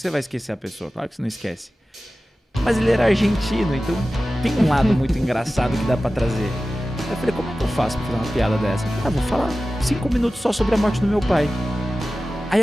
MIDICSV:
0, 0, Header, 1, 5, 480
1, 0, Start_track
1, 0, Tempo, 630252
1, 26, Time_signature, 4, 2, 24, 8
1, 9575, End_track
2, 0, Start_track
2, 0, Title_t, "Synth drone"
2, 0, Program_c, 0, 95
2, 1953, Note_on_c, 0, 73, 84
2, 1953, Note_on_c, 0, 78, 72
2, 1960, Note_on_c, 0, 59, 78
2, 9575, Note_off_c, 0, 59, 0
2, 9575, Note_off_c, 0, 73, 0
2, 9575, Note_off_c, 0, 78, 0
2, 9575, End_track
3, 0, Start_track
3, 0, Title_t, "Distorted electric guitar"
3, 0, Program_c, 1, 30
3, 1943, Note_on_c, 1, 35, 98
3, 1952, Note_on_c, 1, 47, 112
3, 2541, Note_off_c, 1, 35, 0
3, 2545, Note_off_c, 1, 47, 0
3, 2547, Note_on_c, 1, 45, 93
3, 2557, Note_on_c, 1, 57, 96
3, 3023, Note_off_c, 1, 45, 0
3, 3028, Note_off_c, 1, 57, 0
3, 3034, Note_on_c, 1, 35, 81
3, 3146, Note_on_c, 1, 47, 95
3, 3153, Note_on_c, 1, 59, 100
3, 3154, Note_off_c, 1, 35, 0
3, 3623, Note_off_c, 1, 47, 0
3, 3627, Note_off_c, 1, 59, 0
3, 3633, Note_on_c, 1, 35, 94
3, 3638, Note_on_c, 1, 47, 100
3, 3746, Note_off_c, 1, 35, 0
3, 3749, Note_off_c, 1, 47, 0
3, 3756, Note_on_c, 1, 35, 72
3, 3947, Note_off_c, 1, 35, 0
3, 4240, Note_on_c, 1, 45, 94
3, 4246, Note_on_c, 1, 57, 100
3, 4470, Note_off_c, 1, 45, 0
3, 4473, Note_off_c, 1, 57, 0
3, 4481, Note_on_c, 1, 35, 71
3, 4670, Note_off_c, 1, 35, 0
3, 4722, Note_on_c, 1, 35, 95
3, 4722, Note_on_c, 1, 47, 100
3, 5323, Note_off_c, 1, 35, 0
3, 5323, Note_on_c, 1, 40, 85
3, 5325, Note_off_c, 1, 47, 0
3, 5325, Note_on_c, 1, 52, 97
3, 5791, Note_off_c, 1, 40, 0
3, 5793, Note_off_c, 1, 52, 0
3, 5802, Note_on_c, 1, 35, 100
3, 5804, Note_on_c, 1, 47, 116
3, 6395, Note_off_c, 1, 35, 0
3, 6395, Note_on_c, 1, 45, 85
3, 6403, Note_off_c, 1, 47, 0
3, 6403, Note_on_c, 1, 57, 97
3, 6867, Note_off_c, 1, 45, 0
3, 6871, Note_off_c, 1, 57, 0
3, 6876, Note_on_c, 1, 35, 76
3, 6986, Note_on_c, 1, 47, 96
3, 6991, Note_on_c, 1, 59, 101
3, 6994, Note_off_c, 1, 35, 0
3, 7461, Note_off_c, 1, 47, 0
3, 7463, Note_off_c, 1, 59, 0
3, 7469, Note_on_c, 1, 35, 99
3, 7476, Note_on_c, 1, 47, 111
3, 7583, Note_off_c, 1, 35, 0
3, 7586, Note_off_c, 1, 47, 0
3, 7596, Note_on_c, 1, 35, 67
3, 7785, Note_off_c, 1, 35, 0
3, 8062, Note_on_c, 1, 45, 101
3, 8068, Note_on_c, 1, 57, 97
3, 8298, Note_off_c, 1, 45, 0
3, 8301, Note_off_c, 1, 57, 0
3, 8302, Note_on_c, 1, 35, 68
3, 8497, Note_off_c, 1, 35, 0
3, 8542, Note_on_c, 1, 35, 81
3, 8545, Note_on_c, 1, 47, 109
3, 9136, Note_off_c, 1, 35, 0
3, 9137, Note_off_c, 1, 47, 0
3, 9148, Note_on_c, 1, 40, 74
3, 9153, Note_on_c, 1, 52, 83
3, 9575, Note_off_c, 1, 40, 0
3, 9575, Note_off_c, 1, 52, 0
3, 9575, End_track
4, 0, Start_track
4, 0, Title_t, "Picked electric bass"
4, 0, Program_c, 2, 34
4, 1953, Note_on_c, 2, 23, 102
4, 2522, Note_off_c, 2, 23, 0
4, 2552, Note_on_c, 2, 33, 101
4, 3002, Note_off_c, 2, 33, 0
4, 3032, Note_on_c, 2, 23, 85
4, 3144, Note_off_c, 2, 23, 0
4, 3157, Note_on_c, 2, 35, 103
4, 3605, Note_off_c, 2, 35, 0
4, 3638, Note_on_c, 2, 23, 101
4, 3747, Note_off_c, 2, 23, 0
4, 3760, Note_on_c, 2, 23, 78
4, 3980, Note_off_c, 2, 23, 0
4, 4239, Note_on_c, 2, 33, 109
4, 4460, Note_off_c, 2, 33, 0
4, 4480, Note_on_c, 2, 23, 82
4, 4701, Note_off_c, 2, 23, 0
4, 4717, Note_on_c, 2, 23, 105
4, 5285, Note_off_c, 2, 23, 0
4, 5319, Note_on_c, 2, 28, 97
4, 5766, Note_off_c, 2, 28, 0
4, 5791, Note_on_c, 2, 23, 99
4, 6361, Note_off_c, 2, 23, 0
4, 6394, Note_on_c, 2, 33, 96
4, 6843, Note_off_c, 2, 33, 0
4, 6867, Note_on_c, 2, 23, 83
4, 6981, Note_off_c, 2, 23, 0
4, 6988, Note_on_c, 2, 35, 97
4, 7439, Note_off_c, 2, 35, 0
4, 7463, Note_on_c, 2, 23, 90
4, 7578, Note_off_c, 2, 23, 0
4, 7590, Note_on_c, 2, 23, 78
4, 7813, Note_off_c, 2, 23, 0
4, 8063, Note_on_c, 2, 33, 108
4, 8289, Note_off_c, 2, 33, 0
4, 8314, Note_on_c, 2, 23, 79
4, 8534, Note_off_c, 2, 23, 0
4, 8545, Note_on_c, 2, 23, 99
4, 9114, Note_off_c, 2, 23, 0
4, 9150, Note_on_c, 2, 28, 98
4, 9575, Note_off_c, 2, 28, 0
4, 9575, End_track
5, 0, Start_track
5, 0, Title_t, "Drums"
5, 26, Note_on_c, 9, 42, 56
5, 102, Note_off_c, 9, 42, 0
5, 503, Note_on_c, 9, 42, 54
5, 579, Note_off_c, 9, 42, 0
5, 992, Note_on_c, 9, 42, 61
5, 1068, Note_off_c, 9, 42, 0
5, 1478, Note_on_c, 9, 42, 58
5, 1554, Note_off_c, 9, 42, 0
5, 1954, Note_on_c, 9, 36, 105
5, 1957, Note_on_c, 9, 46, 57
5, 2030, Note_off_c, 9, 36, 0
5, 2033, Note_off_c, 9, 46, 0
5, 2439, Note_on_c, 9, 46, 60
5, 2452, Note_on_c, 9, 38, 102
5, 2515, Note_off_c, 9, 46, 0
5, 2528, Note_off_c, 9, 38, 0
5, 2554, Note_on_c, 9, 36, 104
5, 2630, Note_off_c, 9, 36, 0
5, 2914, Note_on_c, 9, 46, 65
5, 2991, Note_off_c, 9, 46, 0
5, 3157, Note_on_c, 9, 36, 102
5, 3233, Note_off_c, 9, 36, 0
5, 3394, Note_on_c, 9, 46, 61
5, 3406, Note_on_c, 9, 38, 115
5, 3470, Note_off_c, 9, 46, 0
5, 3483, Note_off_c, 9, 38, 0
5, 3637, Note_on_c, 9, 36, 101
5, 3713, Note_off_c, 9, 36, 0
5, 3878, Note_on_c, 9, 36, 105
5, 3881, Note_on_c, 9, 46, 59
5, 3954, Note_off_c, 9, 36, 0
5, 3957, Note_off_c, 9, 46, 0
5, 4240, Note_on_c, 9, 36, 104
5, 4316, Note_off_c, 9, 36, 0
5, 4361, Note_on_c, 9, 46, 55
5, 4373, Note_on_c, 9, 38, 98
5, 4437, Note_off_c, 9, 46, 0
5, 4450, Note_off_c, 9, 38, 0
5, 4718, Note_on_c, 9, 36, 109
5, 4794, Note_off_c, 9, 36, 0
5, 4834, Note_on_c, 9, 46, 60
5, 4910, Note_off_c, 9, 46, 0
5, 5311, Note_on_c, 9, 46, 59
5, 5324, Note_on_c, 9, 38, 115
5, 5387, Note_off_c, 9, 46, 0
5, 5400, Note_off_c, 9, 38, 0
5, 5789, Note_on_c, 9, 46, 58
5, 5792, Note_on_c, 9, 36, 110
5, 5865, Note_off_c, 9, 46, 0
5, 5868, Note_off_c, 9, 36, 0
5, 6266, Note_on_c, 9, 46, 56
5, 6279, Note_on_c, 9, 38, 103
5, 6343, Note_off_c, 9, 46, 0
5, 6355, Note_off_c, 9, 38, 0
5, 6391, Note_on_c, 9, 36, 101
5, 6468, Note_off_c, 9, 36, 0
5, 6744, Note_on_c, 9, 46, 62
5, 6820, Note_off_c, 9, 46, 0
5, 6883, Note_on_c, 9, 38, 34
5, 6959, Note_off_c, 9, 38, 0
5, 6989, Note_on_c, 9, 36, 101
5, 7065, Note_off_c, 9, 36, 0
5, 7225, Note_on_c, 9, 46, 60
5, 7238, Note_on_c, 9, 38, 103
5, 7302, Note_off_c, 9, 46, 0
5, 7315, Note_off_c, 9, 38, 0
5, 7468, Note_on_c, 9, 36, 108
5, 7544, Note_off_c, 9, 36, 0
5, 7698, Note_on_c, 9, 46, 62
5, 7707, Note_on_c, 9, 36, 102
5, 7774, Note_off_c, 9, 46, 0
5, 7783, Note_off_c, 9, 36, 0
5, 8066, Note_on_c, 9, 36, 111
5, 8142, Note_off_c, 9, 36, 0
5, 8178, Note_on_c, 9, 46, 54
5, 8191, Note_on_c, 9, 38, 103
5, 8254, Note_off_c, 9, 46, 0
5, 8267, Note_off_c, 9, 38, 0
5, 8546, Note_on_c, 9, 36, 104
5, 8622, Note_off_c, 9, 36, 0
5, 8656, Note_on_c, 9, 46, 62
5, 8732, Note_off_c, 9, 46, 0
5, 9138, Note_on_c, 9, 46, 53
5, 9151, Note_on_c, 9, 38, 107
5, 9214, Note_off_c, 9, 46, 0
5, 9227, Note_off_c, 9, 38, 0
5, 9575, End_track
0, 0, End_of_file